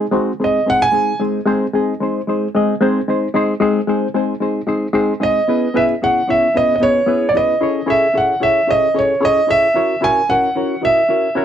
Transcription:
0.11 G#3 C4 D#4 F#4
0.40 G#3 C4 D#4 G#4
0.44 D#5
0.66 G#3 C4 D#4 G#4 F#5
0.82 G#5
0.92 G#3 C4 D#4 G#4
1.19 G#3 C4 D#4 G#4 C5
1.46 G#3 C4 D#4 G#4 C5
1.73 G#3 C4 D#4 G#4 D#5
2.01 G#3 C4 D#4 G#4 C5
2.28 G#3 C4 D#4 G#4 C5
2.55 G#3 C4 D#4 G#4 D#5
2.81 G#3 C4 D#4 G#4 C5
3.08 G#3 C4 D#4 G#4 C5
3.34 G#3 C4 D#4 G#4 C5
3.60 G#3 C4 D#4 G#4 C5
3.87 G#3 C4 D#4 G#4 C5
4.14 G#3 C4 D#4 G#4 C5
4.40 G#3 C4 D#4 G#4 C5
4.67 G#3 C4 D#4 G#4 C5
4.93 G#3 C4 D#4 G#4 C5
5.20 G#3 C4 D#4 G#4 D#5
5.48 B3 C#4 E4 G#4 B4
5.74 B3 C#4 E4 G#4 B4 E5
6.02 B3 C#4 E4 G#4 C#5 F#5
6.28 B3 C#4 E4 G#4 C#5 E5
6.54 B3 C#4 E4 G#4 B4 D#5
6.76 D#5
6.80 B3 C#4 E4 G#4 B4 C#5
7.06 B3 C#4 E4 G#4 B4
7.29 D5
7.33 B3 C#4 E4 G#4 B4 D#5
7.61 C#4 E4 G#4 A4 C#5
7.86 C#4 E4 G#4 A4 C#5
7.90 E5
8.13 C#4 E4 G#4 A4 C#5
8.18 F#5
8.40 C#4 E4 G#4 A4 C#5 E5
8.67 C#4 E4 G#4 A4 C#5 D#5
8.94 C#4 E4 G#4 A4 C#5
8.99 C#5
9.20 C#4 E4 G#4 A4 C#5
9.25 D#5
9.47 C#4 E4 G#4 A4 C#5 E5
9.74 C#4 E4 F#4 A#4 C#5
10.01 C#4 E4 F#4 A#4 C#5 G#5
10.29 C#4 E4 F#4 A#4 C#5 F#5
10.55 C#4 E4 F#4 A#4 C#5
10.81 C#4 E4 F#4 A#4 D#5 E5
11.08 C#4 E4 F#4 A#4 C#5
11.35 C#4 E4 F#4 A#4 C#5

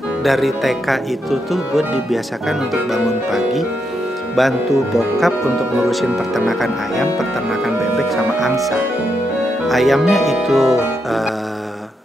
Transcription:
0.03 E2 E3 B3 C#4 G#4
0.22 F#3 B3 D#4 A#4
0.34 G#3 C#4 E4 B4
0.52 B3 E4 G#4 C#5
0.61 B1 B3 E4 G#4 D#5
0.93 G#3 C#4 E4
1.22 D#2 D#3 A#3 C#4 G4
1.42 G3 C#4 D#4 A#4
1.53 G3 G#3 C#4 D#4 E4 B4
1.71 A#3 D#4 G4 C#5
1.82 A#1 C#4 G4 A#4 D#5
2.11 G3 C#4 D#4
2.41 G#2 D#3 A#3 B3 F#4
2.61 F#3 B3 D#4 G#4
2.70 F#3 G#3 A#3 B3 D#4 F#4 A#4
2.90 F#3 A#3 D#4 B4
3.01 D#2
3.20 A#3 D#4 F#4 C#5
3.31 F#3 G#3 A#3 B3 D#4 F#4 B4
3.61 D#2 F#3 B3 D#4 A#4
3.91 G#3 A#3 B3 F#4
4.22 D#2
4.50 F#3 G#3 A#3 B3 D#4 F#4 B4
4.81 G#2 F#3 B3 D#4 A#4
4.99 F#3 B3 D#4 G#4
5.11 G#3 A#3 B3 C#4 F#4
5.30 B3 F#4 A#4 D#5
5.41 D#2 D#3
5.70 G#3 A#3 B3 C#4 F#4 A#4 C#5
5.90 F#3 C#4 E4 A#4
6.00 F#2
6.29 E3 F#3 A#3 C#4 E4 G#4
6.50 F#3 C#4 E4 A#4
6.59 C#2 C#3
6.89 F#3 A#3 E4 F#4 C#5
7.20 B1 F#3 B3 D#4 A#4
7.40 F#3 B3 D#4 G#4
7.49 A#3 B3 D#4
7.70 B3 F#4 A#4 D#5
7.80 F#1
8.09 A#3 B3 D#4 F#4 C#5
8.29 C#4 F#4 A4 D#5
8.39 B1
8.69 A3 B3 C#4 D#4 F#4 C#5
8.89 A3 D#4 F#4 B4
8.99 F#1
9.29 A3 B3 C#4 D#4 F#4 C#5
9.59 E2 G#3 D#4 E4 B4
9.77 E3 B3 D#4 G#4
9.89 E3 G#3 D#4
10.07 B3 E4 G#4 D#5
10.18 B1 D#3
10.47 E3 G#3 B3 D#4 G#4 E5
10.78 D#2 C#4 G4 A#4 D#5
11.08 E3 G3 C#4 D#4

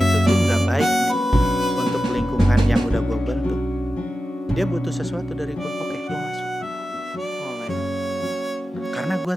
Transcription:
Already playing: F#2 C#3 F#3 A#3 C#4 F#4 E5
0.26 F#3 A#3 C#4 F#4 D5, snare, ride
0.58 F#3 A#3 C#4 F#4
0.79 F#3 A#3 C#4 F#4 F#5, snare, ride
1.12 F#3 A#3 C#4 F#4 B4
1.32 B1 B2 F#3 C#4 D4 F#4, kick, ride
1.86 F#3 C#4 D4 F#4, snare
2.04 snare
2.17 E1
2.38 F#1 F#3 C#4 D4 F#4, snare
2.57 snare
2.71 A#1
2.75 snare
2.90 B1 B2 F#3 C#4 D4 F#4
3.43 F#3 C#4 D4 F#4
3.96 F#3 C#4 D4 F#4
4.49 B1 B2 F#3 C#4 D4 F#4
5.02 F#3 C#4 D4 F#4
5.56 F#3 C#4 D4 F#4 D5
5.88 C#4 D4 F#4
6.08 B2 F#3 B3 D4 F#4 F#5
6.61 F#3 B3 D4 F#4 E5
6.92 B3 D4 F#4
7.14 F#3 B3 D4 F#4 D5
7.68 F#2 C#3 F#3 A#3 C#4 F#4 C#5
8.21 F#3 A#3 C#4 F#4
8.73 F#3 A#3 C#4 F#4 C#5
9.05 F#3 A#3 C#4 F#4

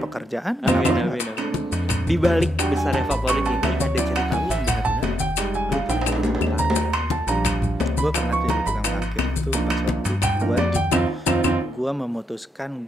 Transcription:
0.67 F2 C4 D#4 F4, high bongo, high conga, high timbale, claves, maracas
0.85 F2 C4 D#4 F4, high bongo, high conga, high timbale, claves, maracas
1.19 high bongo, high conga, high timbale, maracas
1.37 A3 C4 D4, high bongo, high conga, high timbale, claves, maracas
1.54 high bongo, high conga, maracas
1.71 F2, high bongo, high conga, high timbale, maracas
1.89 high bongo, high conga, low conga, high timbale, claves, maracas
2.07 high conga, low conga, maracas
2.24 E2, high bongo, low bongo, high conga, high timbale, low timbale, maracas
2.40 high bongo, high conga, maracas
2.59 G3 D4 F#4 G5, high bongo, high timbale, claves, maracas
2.76 G#5, high bongo, high conga, maracas
2.93 A5, high bongo, high conga, high timbale, maracas
3.10 A1 B5, high bongo, high conga, maracas
3.28 G3 B3 C#4 C#6, high bongo, high conga, high timbale, claves, maracas
3.45 A5, high conga, high timbale, maracas
3.63 D2 E5, high bongo, low bongo, high conga, high timbale, low timbale, claves, maracas
3.80 C#5, high bongo, high conga, maracas
3.97 F#3 C#4 E4 D5, high bongo, high conga, high timbale, maracas
4.15 F#5, high bongo, high conga, high timbale, claves, maracas
4.32 G#5, high bongo, high conga, maracas
4.50 A1 E5, high bongo, high conga, high timbale, maracas
4.67 F#5, high bongo, high conga, low conga, high timbale, claves, maracas
4.85 A5, high conga, low conga, maracas
5.02 F1, high bongo, low bongo, high conga, high timbale, low timbale, maracas
5.19 G5, high bongo, high conga, maracas
5.36 G3 G#3 D#4, high bongo, high conga, high timbale, claves, maracas
5.54 G#5, high bongo, high conga, maracas
5.72 F5, high bongo, high conga, high timbale, maracas
5.89 A#1 G5, high bongo, high conga, high timbale, maracas
6.01 high timbale
6.06 G#3 B3 D4, high bongo, high conga, claves, maracas
6.12 high timbale
6.23 high conga, low timbale, maracas
6.35 low timbale
6.41 D#2, high bongo, low bongo, high conga, claves, maracas
6.47 low timbale
6.58 A#5, high bongo, high conga, maracas
6.70 low timbale
6.75 high bongo, high conga, high timbale, maracas
6.93 C6, high bongo, high conga, high timbale, claves, maracas
7.10 A5, high bongo, high conga, maracas
7.27 A#1 F3 G3 D4 A#5, high bongo, high conga, high timbale, maracas
7.45 high bongo, high conga, low conga, high timbale, claves, maracas
7.62 high conga, low conga, maracas
7.80 C#2, high bongo, low bongo, high timbale, low timbale, maracas
7.97 B5, high bongo, high conga, maracas
8.14 F3 B3 D#4, high bongo, high timbale, claves, maracas
8.31 C#6, high bongo, high conga, maracas
8.49 A#5, high bongo, high conga, high timbale, maracas
8.66 G#1 B5, high bongo, high conga, maracas
8.84 F3 B3 D#4, high bongo, high conga, high timbale, claves, maracas
9.02 high conga, high timbale, maracas
9.18 C2, high bongo, low bongo, high conga, high timbale, claves, maracas
9.36 high bongo, high conga, maracas
9.53 F3 A#3 D4 D#4, high bongo, high conga, high timbale, maracas
9.70 high bongo, high conga, high timbale, claves, maracas
9.88 high bongo, high conga, maracas
10.04 G2, high bongo, high conga, high timbale, maracas
10.22 G5, high bongo, high conga, low conga, high timbale, claves, maracas
10.40 F3 A#3 D4 D#4 A#4, high conga, maracas
10.57 F2 D5, high bongo, low bongo, high conga, high timbale, low timbale, maracas
10.74 G5, high bongo, high conga, maracas
10.92 F2 C4 D#4 F4, high bongo, high conga, high timbale, claves, maracas
11.26 F2 C4 D#4 F4, high bongo, high conga, high timbale, claves, maracas
11.44 F2 C4 D#4 F4, high bongo, high conga, high timbale, claves, maracas

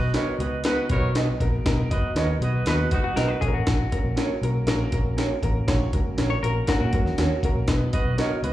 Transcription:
0.13 B3 D#4 F#4 A#4 B4 C#5 D#5, snare, closed hi-hat
0.26 muted fingered electric bass stroke
0.39 C#2 B3 D#4 F#4 B4 D#5, closed hi-hat
0.64 B3 D#4 F#4 B4, snare, closed hi-hat
0.90 B1 B3 D#4 F#4 A#4 B4 C#5, kick, closed hi-hat
1.01 B1
1.15 B3 D#4 F#4 B4 D#5, snare, closed hi-hat
1.40 A#1 B3 D#4 F#4 A#4, kick, closed hi-hat
1.65 B1 B3 D#4 F#4 A#4, kick, snare, closed hi-hat
1.91 F#1 B3 D#4 F#4 B4 D#5, kick, closed hi-hat
2.15 D#2 B3 D#4 F#4 A#4 B4 C#5 D#5, snare, closed hi-hat
2.40 B1 B3 D#4 F#4 B4 D#5, closed hi-hat
2.66 D#2 B3 D#4 F#4 B4, snare, closed hi-hat
2.91 C#2 B3 D#4 F#4 B4, kick, closed hi-hat
3.04 F#4
3.16 B1 B3 D#4 F#4 A#4 B4 D#5, snare, closed hi-hat
3.29 B4
3.41 A#1 A#3 C#4 F#4 G#4 A4, kick, closed hi-hat
3.47 A#4
3.54 A1 F#4
3.67 A#1, kick, snare, closed hi-hat
3.92 A#3 C#4 F#4 A#4, kick, closed hi-hat
4.04 A#1
4.16 A#3 C#4 F#4 A#4 C#5, snare, closed hi-hat
4.29 muted fingered electric bass stroke
4.42 B1 A#3 C#4 F#4 A#4, closed hi-hat
4.67 A#1 A#3 C#4 F#4 A#4, snare, closed hi-hat
4.92 A#1 A#3 C#4 F#4 A#4, kick, closed hi-hat
5.17 A#3 C#4 F#4 A#4 C#5, snare, closed hi-hat
5.42 A1 A#3 C#4 F#4 A#4, kick, closed hi-hat
5.67 A#1 A#3 C#4 F#4 C#5, kick, snare, closed hi-hat
5.93 C#2 A#3 C#4 F#4 A#4, kick, closed hi-hat
6.17 A#1 A#3 C#4 F#4 A#4 C#5, snare, closed hi-hat
6.30 C#5
6.43 A#1 A#3 C#4 F#4 A#4, closed hi-hat
6.67 A#3 C#4 F#4 A#4, kick, snare, closed hi-hat
6.80 A#2 F#4
6.93 F#2 A#3 C#4 F#4 A#4, kick, closed hi-hat
7.05 E2, snare
7.17 D#2 A#3 C#4 F#4 A#4 C#5, snare, closed hi-hat
7.43 C#2 A#3 C#4 F#4 A#4, kick, closed hi-hat
7.55 A#1
7.68 B1 B3 D#4 F#4 B4, kick, snare, closed hi-hat
7.93 B3 D#4 F#4 B4 D#5, kick, closed hi-hat
8.05 B1
8.17 B3 D#4 F#4 A#4 B4 C#5 D#5, snare, closed hi-hat
8.31 muted fingered electric bass stroke
8.43 C#2 B3 D#4 F#4 B4 D#5, closed hi-hat

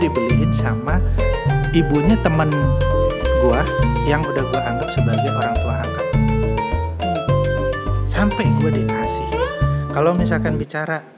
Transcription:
Already playing: E2 F4 A#4
0.02 A#4 D5 F5, darbuka tek
0.15 C5, darbuka tek
0.29 A1 A3 D5, darbuka dum
0.44 darbuka tek
0.59 A4 E5, darbuka tek
0.88 F1 E3, darbuka tek
1.18 A4 C5 C#5 E5, darbuka tek
1.31 A#4, darbuka tek
1.45 E1 E3 G4, darbuka dum
1.61 G4, darbuka tek
1.77 E4 G4 A#4
1.95 A4
2.04 A#1 E3, darbuka tek
2.09 A#4
2.25 D5
2.34 E4 G4 A#4, darbuka tek
2.52 C5
2.62 F1 F3, darbuka dum
2.77 C5, darbuka tek
2.91 D#4 F4 A4, darbuka tek
3.10 D5
3.20 C2 C3, darbuka tek
3.25 C5
3.50 D#4 F4 A4 D5, darbuka tek
3.67 C5
3.79 A#1 A#3 A#4, darbuka dum
3.94 A#4, darbuka tek
4.07 F4 A#4 D5, darbuka tek
4.23 C5
4.36 A#1 F3 D5, darbuka tek
4.53 F5
4.67 F4 A#4 D5, darbuka tek
4.82 E5
4.88 F5
4.96 A1 A3 E5, darbuka dum
5.12 E5, darbuka tek
5.18 F5
5.27 E4 A4 C#5 E5
5.41 F5, darbuka tek
5.55 E2 E3 E5, darbuka tek
5.69 darbuka dum
5.84 E4 A4 C#5 D5, darbuka tek
5.99 C5, darbuka tek
6.13 A1 A3 A4, darbuka dum
6.28 A4
6.43 E4 A4 C#5, darbuka tek
6.57 A#4
6.72 E2 E3, darbuka tek
7.00 E4 A4 C#5 F5, darbuka tek
7.15 E5
7.28 G1 G3 C5, darbuka dum
7.44 C5
7.57 D4 G4 C5, darbuka tek
7.73 D5
7.86 G1 D3, darbuka tek
8.15 D4 G4 C5, darbuka tek
8.31 A#4
8.44 A1 A3, darbuka dum
8.59 A4, darbuka tek
8.73 E4 A4 C#5, darbuka tek
8.89 A4
9.03 C#2 E3, darbuka tek
9.32 E4 A4 C#5 D5, darbuka tek
9.61 D2 D3, darbuka dum
9.76 darbuka tek
9.89 D4 F4 A4, darbuka tek
10.05 darbuka tek
10.17 A1 A3, darbuka tek
10.33 darbuka tek
10.46 D4 F4 A4, darbuka tek

